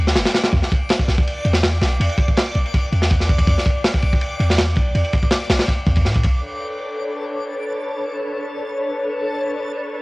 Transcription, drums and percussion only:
0.07 snare soft
0.16 snare medium
0.16 ride medium
0.25 snare loud
0.25 ride medium
0.34 snare loud
0.34 ride medium
0.44 snare loud
0.44 ride medium
0.52 kick loud
0.52 ride medium
0.62 snare soft
0.72 kick loud
0.72 ride medium
0.89 snare loud
0.89 ride medium
0.99 kick loud
1.08 snare soft
1.08 ride medium
1.18 kick loud
1.27 ride medium
1.45 ride medium
1.53 snare medium
1.63 snare loud
1.63 ride medium
1.81 snare medium
1.81 ride medium
2.01 ride medium
2.09 ride soft
2.18 kick loud
2.18 ride medium
2.28 kick medium
2.37 snare loud
2.37 ride medium
2.55 ride medium
2.66 ride soft
2.74 kick loud
2.74 ride medium
2.92 ride medium
3.02 snare soft
3.10 kick medium
3.10 ride medium
3.20 snare soft
3.29 kick medium
3.29 ride medium
3.38 kick medium
3.38 ride medium
3.47 kick loud
3.47 ride medium
3.58 snare soft
3.66 kick loud
3.66 ride medium
3.84 snare loud
3.84 ride medium
3.94 kick loud
4.02 ride medium
4.13 kick loud
4.21 ride medium
4.40 ride medium
4.50 snare medium
4.58 snare loud
4.58 ride medium
4.75 kick medium
4.75 ride medium
4.95 ride medium
5.04 ride soft
5.13 kick medium
5.13 ride medium
5.23 kick medium
5.31 snare loud
5.31 ride medium
5.50 snare loud
5.50 ride medium
5.59 snare loud
5.59 ride medium
5.68 kick medium
5.68 ride medium
5.86 kick medium
5.86 ride medium
5.96 kick medium
5.96 ride medium
6.05 snare soft
6.14 kick medium
6.14 ride medium
6.23 kick loud
6.23 ride medium

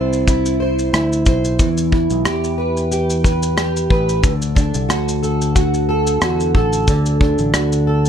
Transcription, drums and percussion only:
0.13 shaker soft
0.28 kick medium
0.28 shaker medium
0.46 shaker soft
0.79 shaker soft
0.94 cross-stick loud
0.94 shaker medium
1.13 shaker soft
1.26 kick medium
1.26 shaker soft
1.45 shaker soft
1.59 kick medium
1.59 shaker medium
1.77 shaker medium
1.92 kick medium
2.10 shaker soft
2.25 cross-stick loud
2.25 shaker medium
2.44 shaker medium
2.77 shaker soft
2.92 shaker medium
3.10 shaker soft
3.24 kick medium
3.24 shaker soft
3.43 shaker medium
3.58 cross-stick loud
3.58 shaker medium
3.77 shaker soft
3.90 kick medium
4.09 shaker soft
4.24 kick loud
4.24 shaker medium
4.42 shaker medium
4.56 kick medium
4.56 shaker soft
4.74 shaker medium
4.90 cross-stick loud
4.90 shaker medium
5.08 shaker medium
5.24 shaker soft
5.41 shaker soft
5.56 kick medium
5.56 shaker medium
5.74 shaker soft
6.07 shaker medium
6.22 cross-stick loud
6.22 shaker medium
6.40 shaker soft
6.55 kick medium
6.73 shaker soft
6.88 kick loud
6.88 shaker medium
7.06 shaker medium
7.21 kick medium
7.38 shaker soft
7.54 cross-stick loud
7.54 shaker medium
7.72 shaker soft
8.05 shaker soft

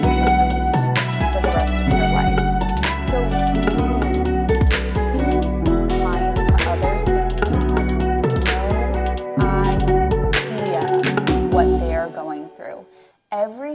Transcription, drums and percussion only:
0.03 closed hi-hat medium
0.27 cross-stick medium
0.27 closed hi-hat medium
0.50 closed hi-hat medium
0.74 closed hi-hat medium
0.97 clap loud
0.97 closed hi-hat medium
1.05 closed hi-hat medium
1.13 closed hi-hat medium
1.20 closed hi-hat medium
1.33 closed hi-hat medium
1.44 cross-stick medium
1.44 closed hi-hat medium
1.52 closed hi-hat medium
1.60 closed hi-hat medium
1.67 closed hi-hat medium
1.91 closed hi-hat medium
2.38 cross-stick medium
2.38 closed hi-hat medium
2.61 closed hi-hat medium
2.69 closed hi-hat medium
2.77 closed hi-hat medium
2.84 clap loud
2.84 closed hi-hat medium
3.08 closed hi-hat medium
3.32 closed hi-hat soft
3.39 closed hi-hat medium
3.47 closed hi-hat medium
3.55 closed hi-hat medium
3.55 open hi-hat medium
3.63 closed hi-hat medium
3.67 cross-stick loud
3.67 closed hi-hat medium
3.78 closed hi-hat medium
4.02 cross-stick medium
4.02 closed hi-hat medium
4.14 closed hi-hat medium
4.25 closed hi-hat medium
4.49 closed hi-hat medium
4.55 closed hi-hat medium
4.61 kick loud
4.61 closed hi-hat medium
4.67 closed hi-hat medium
4.72 clap loud
4.72 closed hi-hat medium
4.95 closed hi-hat medium
5.19 closed hi-hat soft
5.31 closed hi-hat medium
5.42 closed hi-hat medium
5.66 closed hi-hat medium
5.90 open hi-hat medium
6.13 closed hi-hat medium
6.36 closed hi-hat medium
6.49 kick medium
6.59 clap loud
6.59 closed hi-hat medium
6.83 closed hi-hat medium
7.06 closed hi-hat medium
7.30 closed hi-hat medium
7.38 closed hi-hat medium
7.42 cross-stick loud
7.42 closed hi-hat medium
7.53 closed hi-hat medium
7.61 closed hi-hat medium
7.69 closed hi-hat soft
7.77 cross-stick medium
7.77 closed hi-hat medium
7.89 closed hi-hat medium
8.00 closed hi-hat medium
8.24 closed hi-hat medium
8.30 closed hi-hat medium
8.36 closed hi-hat medium
8.42 closed hi-hat medium
8.47 clap loud
8.47 closed hi-hat medium
8.70 closed hi-hat medium
8.94 closed hi-hat soft
9.06 closed hi-hat medium
9.17 closed hi-hat medium
9.41 closed hi-hat medium
9.64 closed hi-hat soft
9.64 open hi-hat medium
9.72 closed hi-hat medium
9.80 closed hi-hat medium
9.88 closed hi-hat medium
10.11 closed hi-hat medium
10.35 clap loud
10.35 closed hi-hat medium
10.47 closed hi-hat soft
10.58 closed hi-hat medium
10.66 closed hi-hat medium
10.74 closed hi-hat soft
10.81 closed hi-hat medium
10.88 closed hi-hat medium
10.94 closed hi-hat medium
10.99 closed hi-hat soft
11.05 clap medium
11.05 closed hi-hat medium
11.17 cross-stick loud
11.17 closed hi-hat medium
11.28 snare medium
11.52 crash medium

